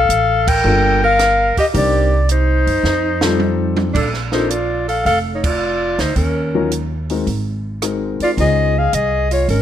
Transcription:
Already playing: A4 F5
0.09 A1, closed hi-hat
0.47 A#4 G5, kick, crash
0.64 G1 G3 A#3 D4 F4 A4
1.04 A#4 F5
1.19 cross-stick, snare, closed hi-hat
1.57 G4 D#5, muted upright bass stroke, kick, open hi-hat
1.73 C2 G3 C4 D4 D#4 G4 A#4 D5, kick, open hi-hat
2.29 D#4 C5, closed hi-hat
2.67 F#2, open hi-hat
2.83 F2, snare
3.21 G3 C4 D#4 F4 A4, snare
3.40 high tom
3.77 high tom
3.94 A#1 D4 A4, kick, crash
4.14 snare
4.32 A#3 C4 D4 D#4 F4 A4 C5, snare
4.50 F4 D5, closed hi-hat
4.88 A4 F5, open hi-hat
5.05 F1 A4 F5, kick, open hi-hat
5.34 D#4 C#5
5.44 F4 D5, kick, crash
5.98 D2 D#4 C5, snare, open hi-hat
6.16 D#2 C#4 A#4, kick, open hi-hat
6.55 F#3 C#4 D#4 F4 A#4
6.71 closed hi-hat
7.09 G#3 C4 D#4 F#4 A#4, open hi-hat
7.27 G#1, kick, open hi-hat
7.82 G#3 C4 D#4 F#4 A#4, cross-stick, closed hi-hat
8.20 F4 D5, muted upright bass stroke, open hi-hat
8.37 C#2 G#3 C#4 D#4 F4 G#4 C5 D#5, kick, open hi-hat
8.77 G#4 F5
8.93 C2 G#4 D#5, closed hi-hat
9.31 F4 C#5, open hi-hat
9.48 G#1 C#4 A#4, kick, open hi-hat

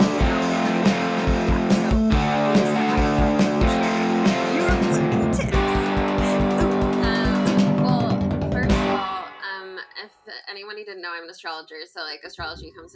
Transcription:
Already playing: D3 A3 D4 F#4
0.00 snare
0.19 F3 A3 C4 F4, kick
0.42 open hi-hat
0.64 snare
0.83 F3 A3 C4 F4, snare, open hi-hat
1.17 snare
1.27 kick, open hi-hat
1.48 kick
1.70 snare, open hi-hat
1.91 kick
2.10 D3 A3 D4, kick, open hi-hat
2.14 F#4
2.54 snare, open hi-hat
2.75 D3 A3 D4 F#4
2.88 snare
2.97 kick, open hi-hat
3.19 kick
3.39 snare, open hi-hat
3.61 F3 A3 C4 F4, kick
3.83 open hi-hat
4.24 F3 A3 C4 F4, snare, open hi-hat
4.59 snare
4.69 kick, snare
4.81 snare
4.91 high tom
5.01 high tom
5.12 mid tom
5.22 mid tom
5.33 floor tom
5.44 floor tom
5.52 G3 B3 D4, kick, crash
5.56 G4
5.75 kick, crash
5.86 crash
5.97 kick, crash
6.08 crash
6.18 kick, crash
6.29 crash
6.40 kick, crash
6.50 crash
6.61 kick, crash
6.71 crash
6.81 kick, crash
6.93 crash
7.04 kick, crash
7.15 crash
7.25 kick, crash
7.35 crash
7.46 snare
7.57 snare
7.67 high tom
7.78 high tom
7.89 high tom
8.00 mid tom
8.10 mid tom
8.21 mid tom
8.31 mid tom
8.42 mid tom
8.52 floor tom
8.63 floor tom
8.69 G3 B3 D4 G4, kick, snare, crash

